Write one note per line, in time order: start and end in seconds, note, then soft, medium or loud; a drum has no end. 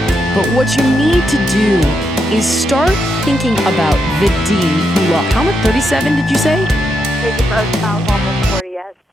0.07 0.41 F2 medium
0.07 0.77 A2 medium
0.07 0.41 F3 loud
0.07 0.42 C4 loud
0.07 0.62 C4 medium
0.07 0.42 F4 loud
0.07 0.59 A4 medium
0.07 0.78 A5 loud
0.07 kick loud
0.07 ride loud
0.42 0.76 A1 medium
0.42 0.71 A2 medium
0.42 0.71 E3 medium
0.42 ride medium
0.60 0.79 C4 medium
0.60 0.79 E4 medium
0.60 0.80 A4 medium
0.77 1.11 A1 medium
0.77 1.05 A2 medium
0.77 1.11 A2 medium
0.77 1.06 E3 medium
0.77 1.11 E3 medium
0.77 1.12 C4 loud
0.77 1.12 E4 medium
0.77 1.12 A4 loud
0.77 1.79 A5 medium
0.77 snare loud
0.77 ride medium
1.13 1.79 C2 loud
1.13 1.82 C3 medium
1.13 1.65 C3 medium
1.13 1.82 G3 medium
1.13 1.30 G3 medium
1.13 1.83 C4 medium
1.13 1.30 C4 medium
1.13 1.29 G4 loud
1.13 kick loud
1.13 ride medium
1.30 muted clean electric guitar stroke soft
1.47 ride loud
1.65 1.82 G3 medium
1.65 1.81 C4 medium
1.65 1.80 G4 medium
1.82 2.83 E2 medium
1.82 2.85 E3 medium
1.82 2.15 E3 medium
1.82 2.85 B3 medium
1.82 2.00 B3 loud
1.82 2.86 E4 loud
1.82 1.99 E4 loud
1.82 1.99 B4 medium
1.82 kick loud
1.82 ride medium
2.00 muted clean electric guitar stroke soft
2.00 snare soft
2.16 2.49 E3 medium
2.16 2.50 B3 loud
2.16 2.51 E4 medium
2.16 2.52 B4 loud
2.16 snare loud
2.16 ride loud
2.36 snare soft
2.50 2.84 E3 medium
2.50 2.84 B3 medium
2.50 2.85 E4 medium
2.50 2.85 B4 medium
2.50 ride medium
2.86 3.20 A1 medium
2.86 3.20 A2 loud
2.86 3.20 E3 loud
2.86 3.21 A3 medium
2.86 3.23 E5 medium
2.86 kick loud
2.86 crash medium
3.21 3.54 A1 medium
3.21 3.49 A2 medium
3.21 3.49 E3 medium
3.21 3.56 C5 medium
3.21 ride medium
3.56 3.89 G2 loud
3.56 3.90 G3 medium
3.56 3.90 D4 medium
3.56 3.90 G4 medium
3.56 4.07 C5 medium
3.56 snare loud
3.56 ride medium
3.91 4.24 D2 medium
3.91 4.25 D3 medium
3.91 4.25 A3 medium
3.91 4.25 D4 medium
3.91 kick loud
3.91 ride medium
4.07 4.29 B4 medium
4.26 4.59 E2 medium
4.26 4.60 E3 medium
4.26 4.60 B3 loud
4.26 4.60 E4 medium
4.26 4.97 E5 medium
4.26 kick loud
4.26 ride loud
4.60 4.94 F2 medium
4.60 4.94 F3 medium
4.60 4.94 C4 loud
4.60 4.95 F4 medium
4.60 ride medium
4.79 snare soft
4.95 5.29 G2 loud
4.95 5.29 G3 medium
4.95 5.29 D4 loud
4.95 5.30 G4 loud
4.95 snare loud
4.95 ride medium
4.99 5.33 E5 loud
5.14 snare soft
5.30 5.63 A1 medium
5.30 5.64 A2 medium
5.30 5.64 E3 medium
5.30 5.65 A3 medium
5.30 5.64 G5 loud
5.30 kick loud
5.30 ride medium
5.65 5.98 F2 medium
5.65 5.99 F3 loud
5.65 6.00 C4 loud
5.65 6.00 F4 loud
5.65 6.35 A5 loud
5.65 kick loud
5.65 ride medium
6.01 6.33 A1 medium
6.01 6.28 A2 medium
6.01 6.28 E3 medium
6.01 ride medium
6.35 6.68 A1 medium
6.35 6.63 A2 medium
6.35 6.63 E3 medium
6.35 7.36 A5 loud
6.35 snare loud
6.35 ride medium
6.70 7.35 D2 loud
6.70 7.39 D3 medium
6.70 7.39 A3 loud
6.70 7.39 D4 loud
6.70 kick loud
6.70 ride medium
7.05 ride loud
7.39 7.72 B1 medium
7.39 7.73 B2 medium
7.39 7.73 F#3 medium
7.39 7.74 B3 loud
7.39 kick loud
7.39 ride medium
7.57 snare soft
7.73 8.07 A1 medium
7.73 8.03 A2 medium
7.73 8.03 E3 medium
7.73 snare loud
7.73 ride medium
8.08 8.41 C2 medium
8.08 8.43 C3 medium
8.08 8.44 G3 medium
8.08 8.44 C4 loud
8.08 kick loud
8.08 ride medium
8.42 8.60 A1 loud
8.42 8.60 A2 loud
8.42 8.60 E3 loud
8.42 8.60 A3 loud
8.42 8.52 E5 loud
8.42 kick loud
8.42 crash medium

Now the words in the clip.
But what you need to do is start thinking about the D who lost. How much? 37, did you say? It was about almost 40 yes.